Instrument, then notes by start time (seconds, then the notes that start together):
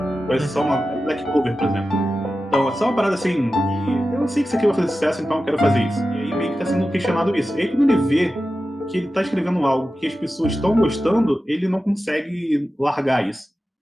upright piano
Already playing: D2 F#3 A4 D5
0.28 A4
0.60 D4 F#5
0.69 E5 F#5
0.96 F#4
1.25 A4 F#5
1.59 G2 G5
1.90 G3 A5
2.25 B4
2.54 D5 B5
2.89 G4
3.22 B4
3.53 G2 A5
3.87 B3
4.21 B4
4.52 E5 G5
4.88 B4
5.24 E4
5.58 G#2 F5
5.96 B3
6.32 D4 G#4 D5
6.66 G2 C#5
7.04 A3 B4
7.48 E4 A4
7.89 F#2 A4
8.35 A3
8.80 A4
9.23 D4
9.63 A4
10.04 D4
10.44 D2
10.77 A3 A4
11.15 A4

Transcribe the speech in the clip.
Parece só Uhum. uma. é Black Clover, por exemplo. Então, é só uma parada assim, que eu sei que isso aqui vai fazer sucesso, então eu quero fazer isso. E aí meio que tá sendo questionado isso. E aí quando ele vê que ele tá escrevendo algo que as pessoas estão gostando, ele não consegue largar isso.